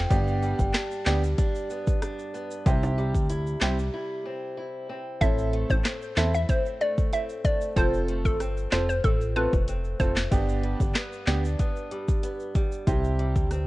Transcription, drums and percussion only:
0.11 kick, closed hi-hat, shaker
0.28 shaker
0.42 shaker
0.59 kick, shaker
0.73 cross-stick, snare, clap, closed hi-hat, shaker
0.91 shaker
1.05 snare, clap, shaker
1.23 shaker
1.38 kick, closed hi-hat, shaker
1.55 shaker
1.70 shaker
1.87 kick, shaker
2.02 cross-stick, closed hi-hat, shaker
2.19 shaker
2.34 shaker
2.51 shaker
2.66 kick, closed hi-hat, shaker
2.83 high timbale, shaker
2.98 shaker
3.15 kick, shaker
3.30 closed hi-hat, shaker
3.47 shaker
3.61 snare, clap, shaker
3.79 shaker
5.21 kick, closed hi-hat, shaker
5.38 shaker
5.53 closed hi-hat
5.70 kick, shaker
5.84 cross-stick, snare, clap, closed hi-hat, shaker
6.02 shaker
6.16 snare, clap, closed hi-hat, shaker
6.34 shaker
6.49 kick, closed hi-hat, shaker
6.66 shaker
6.81 closed hi-hat
6.98 kick, shaker
7.13 closed hi-hat, shaker
7.29 shaker
7.45 kick, closed hi-hat, shaker
7.61 shaker
7.77 kick, closed hi-hat, shaker
7.94 shaker
8.08 closed hi-hat
8.25 kick, shaker
8.40 cross-stick, closed hi-hat, shaker
8.57 shaker
8.71 snare, clap, closed hi-hat, shaker
8.89 shaker
9.04 kick, closed hi-hat, shaker
9.21 shaker
9.36 closed hi-hat
9.53 kick, shaker
9.68 closed hi-hat, shaker
9.85 shaker
10.00 kick, closed hi-hat, shaker
10.16 snare, clap, shaker
10.32 kick, closed hi-hat, shaker
10.49 shaker
10.64 closed hi-hat
10.80 kick, shaker
10.95 cross-stick, snare, clap, closed hi-hat, shaker
11.13 shaker
11.27 snare, clap, closed hi-hat, shaker
11.45 shaker
11.59 kick, closed hi-hat, shaker
11.76 shaker
11.91 closed hi-hat
12.08 kick, shaker
12.23 closed hi-hat, shaker
12.40 shaker
12.55 kick, closed hi-hat, shaker
12.72 shaker
12.87 kick, closed hi-hat, shaker
13.04 shaker
13.19 closed hi-hat
13.36 kick, shaker
13.51 cross-stick, closed hi-hat, shaker

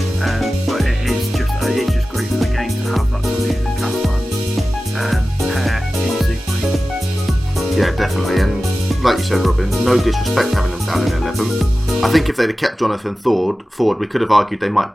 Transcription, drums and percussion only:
0.14 open hi-hat
0.26 snare
0.41 snare
0.53 open hi-hat
0.68 snare
0.80 kick, crash, shaker
1.07 open hi-hat, shaker
1.23 shaker
1.34 kick, snare, shaker
1.61 open hi-hat, shaker
1.77 shaker
1.88 kick, shaker
2.14 open hi-hat, shaker
2.31 shaker
2.41 kick, snare, shaker
2.69 open hi-hat, shaker
2.85 shaker
2.96 kick, shaker
3.23 open hi-hat, shaker
3.40 shaker
3.50 kick, snare, shaker
3.78 open hi-hat, shaker
3.92 shaker
4.04 kick, shaker
4.31 open hi-hat, shaker
4.47 shaker
4.58 kick, snare, shaker
4.85 open hi-hat, shaker
5.01 shaker
5.12 kick, shaker
5.39 open hi-hat, shaker
5.55 shaker
5.66 kick, snare, shaker
5.94 open hi-hat, shaker
6.09 shaker
6.21 kick, shaker
6.47 open hi-hat, shaker
6.64 shaker
6.74 kick, snare, shaker
7.01 open hi-hat, shaker
7.18 shaker
7.28 kick, shaker
7.56 open hi-hat, shaker
7.70 snare, shaker
7.82 kick, snare, shaker
8.09 open hi-hat, shaker
8.25 shaker
8.37 kick, shaker
8.63 open hi-hat, shaker
8.78 open hi-hat, shaker
8.91 kick, snare, shaker
9.18 open hi-hat, shaker
9.34 shaker
9.45 kick, shaker
9.72 open hi-hat, shaker
9.87 shaker
9.99 kick, snare, shaker
10.26 open hi-hat, shaker
10.41 shaker
10.53 kick, shaker
10.80 open hi-hat, shaker
10.95 shaker
11.07 kick, snare, shaker
11.35 open hi-hat, shaker
11.50 shaker
11.61 kick, shaker
11.88 open hi-hat, shaker
12.04 shaker
12.15 kick, snare, shaker

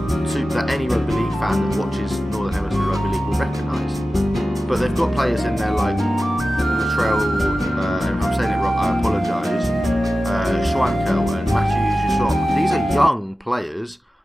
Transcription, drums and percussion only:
0.08 kick, snare, shaker
0.29 cross-stick, snare, shaker
0.49 snare, shaker
0.69 kick, snare, shaker
0.89 kick, snare, shaker
1.10 cross-stick, snare, shaker
1.30 snare
1.50 kick, snare, shaker
1.70 kick, cross-stick, snare, shaker
1.91 snare, shaker
2.11 snare, shaker
2.31 kick, snare, shaker
2.51 kick, cross-stick, snare, shaker
2.72 snare, shaker
2.92 cross-stick, snare
3.13 kick, snare, shaker
3.33 kick, snare, shaker
3.53 cross-stick, snare, shaker
3.74 snare
3.94 kick, snare, shaker
4.14 kick, snare, shaker
4.35 cross-stick, snare, shaker
4.55 snare, shaker
4.75 kick, snare, shaker
4.95 kick, cross-stick, snare, shaker
5.16 snare, shaker
5.36 snare
5.56 kick, snare, shaker
5.77 kick, cross-stick, snare, shaker
5.97 snare, shaker
6.18 cross-stick, snare, shaker
6.38 kick, snare, shaker
6.59 kick, snare, shaker
6.79 cross-stick, snare, shaker
6.99 snare, shaker
7.19 kick, snare, shaker
7.40 kick, snare, shaker
7.60 cross-stick, snare, shaker
7.81 snare
8.01 kick, snare, shaker
8.21 kick, cross-stick, snare, shaker
8.42 snare, shaker
8.62 snare
8.82 kick, snare, shaker
9.03 kick, cross-stick, snare, shaker
9.23 snare, shaker
9.43 cross-stick, snare, shaker
9.63 kick, snare, shaker
9.83 kick, snare, shaker
10.04 cross-stick, snare, shaker
10.25 snare, shaker
10.45 kick, snare, shaker
10.65 kick, snare, shaker
10.85 cross-stick, snare, shaker
11.06 snare, shaker
11.26 kick, snare, shaker
11.47 kick, cross-stick, snare, shaker
11.68 snare, shaker
11.89 snare
12.08 kick, snare, shaker
12.29 kick, cross-stick, snare, shaker
12.49 snare, shaker
12.69 cross-stick, snare
12.90 kick, snare, shaker

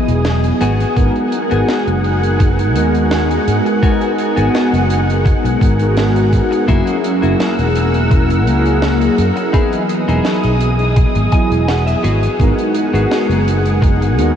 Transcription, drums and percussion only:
0.09 closed hi-hat
0.25 snare, closed hi-hat
0.44 closed hi-hat
0.61 closed hi-hat
0.80 closed hi-hat
0.97 kick, closed hi-hat
1.16 closed hi-hat
1.32 closed hi-hat
1.51 closed hi-hat
1.69 snare, closed hi-hat
1.87 closed hi-hat
2.04 closed hi-hat
2.23 closed hi-hat
2.40 kick, closed hi-hat
2.59 closed hi-hat
2.75 closed hi-hat
2.94 closed hi-hat
3.11 snare, closed hi-hat
3.31 closed hi-hat
3.47 closed hi-hat
3.66 closed hi-hat
3.83 kick, closed hi-hat
4.01 closed hi-hat
4.18 closed hi-hat
4.37 closed hi-hat
4.55 snare, closed hi-hat
4.74 closed hi-hat
4.90 closed hi-hat
5.10 closed hi-hat
5.25 kick, closed hi-hat
5.45 closed hi-hat
5.61 kick, closed hi-hat
5.79 closed hi-hat
5.97 snare, closed hi-hat
6.16 closed hi-hat
6.33 kick, closed hi-hat
6.52 closed hi-hat
6.68 kick, closed hi-hat
6.87 closed hi-hat
7.04 closed hi-hat
7.23 closed hi-hat
7.40 snare, closed hi-hat
7.59 closed hi-hat
7.75 closed hi-hat
7.94 closed hi-hat
8.11 kick, closed hi-hat
8.30 closed hi-hat
8.47 closed hi-hat
8.66 closed hi-hat
8.82 snare, closed hi-hat
9.01 closed hi-hat
9.18 closed hi-hat
9.37 closed hi-hat
9.54 kick, closed hi-hat
9.73 closed hi-hat
9.89 closed hi-hat
10.09 closed hi-hat
10.25 snare, closed hi-hat
10.43 closed hi-hat
10.61 closed hi-hat
10.79 closed hi-hat
10.96 kick, closed hi-hat
11.15 closed hi-hat
11.32 kick, closed hi-hat
11.52 closed hi-hat
11.69 snare, closed hi-hat
11.87 closed hi-hat
12.04 closed hi-hat
12.23 closed hi-hat
12.40 kick, closed hi-hat
12.58 closed hi-hat
12.75 closed hi-hat
12.95 closed hi-hat
13.12 snare, closed hi-hat
13.31 closed hi-hat
13.48 closed hi-hat
13.66 closed hi-hat
13.83 kick, closed hi-hat
14.02 closed hi-hat
14.19 closed hi-hat

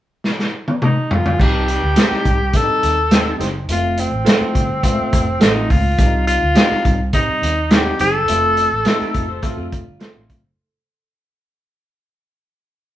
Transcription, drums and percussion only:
0.24 snare
0.39 snare
0.68 high tom
0.82 mid tom
1.11 floor tom
1.26 floor tom
1.40 kick, crash
1.68 closed hi-hat
1.96 snare, closed hi-hat
2.11 snare
2.25 kick, closed hi-hat
2.53 kick, closed hi-hat
2.83 closed hi-hat
3.11 snare, closed hi-hat
3.41 snare, closed hi-hat
3.69 closed hi-hat
3.98 closed hi-hat
4.26 snare, closed hi-hat
4.55 kick, closed hi-hat
4.83 kick, closed hi-hat
5.13 kick, closed hi-hat
5.41 snare, closed hi-hat
5.70 kick, open hi-hat
5.98 kick, closed hi-hat
6.27 closed hi-hat
6.55 snare, closed hi-hat
6.71 snare
6.85 kick, closed hi-hat
7.13 kick, closed hi-hat
7.43 closed hi-hat
7.71 snare, closed hi-hat
7.99 closed hi-hat
8.28 closed hi-hat
8.57 closed hi-hat
8.85 snare, closed hi-hat
9.01 snare
9.14 kick, closed hi-hat
9.43 kick, closed hi-hat
9.72 kick, closed hi-hat
10.00 snare, closed hi-hat
10.30 kick, closed hi-hat

